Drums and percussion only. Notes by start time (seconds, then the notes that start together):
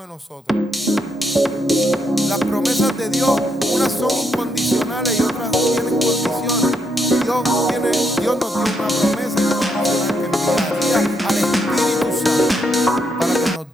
0.49 kick
0.74 open hi-hat
0.97 kick
1.22 open hi-hat
1.45 kick
1.69 open hi-hat
1.83 open hi-hat
1.93 kick
2.18 open hi-hat
2.42 kick
2.65 open hi-hat
2.90 kick
3.14 open hi-hat
3.38 kick
3.62 kick, open hi-hat
3.86 kick
4.10 open hi-hat
4.34 kick
4.58 open hi-hat
4.81 kick
5.05 open hi-hat
5.29 kick
5.53 open hi-hat
5.67 open hi-hat
5.77 kick
6.01 open hi-hat
6.25 kick
6.49 open hi-hat
6.73 kick
6.97 open hi-hat
7.21 kick
7.45 kick, open hi-hat
7.69 kick
7.93 open hi-hat
8.17 kick
8.41 open hi-hat
8.65 kick, snare
8.89 open hi-hat
9.13 kick
9.37 open hi-hat
9.51 open hi-hat
9.61 kick, snare
9.85 open hi-hat
10.09 kick
10.33 open hi-hat
10.57 kick, snare
10.82 open hi-hat
11.06 kick
11.20 snare
11.30 kick, open hi-hat
11.54 kick, snare
11.78 open hi-hat
12.02 kick
12.26 open hi-hat
12.50 kick, snare
12.74 open hi-hat
12.98 kick
13.22 open hi-hat
13.35 open hi-hat
13.46 kick, snare